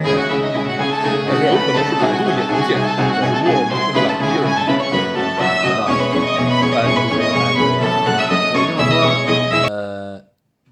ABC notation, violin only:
X:1
M:4/4
L:1/16
Q:1/4=124
K:C#m
V:1 name="Violin"
G F E D E F G A G2 F2 B2 A2 | G F G A G F G A G F G A G2 ^B2 | B A G F G A B c B2 A2 e2 d2 | c B c d c B c d c B c d c2 B2 |
A2 f e d2 c2 e d c2 d2 e c |]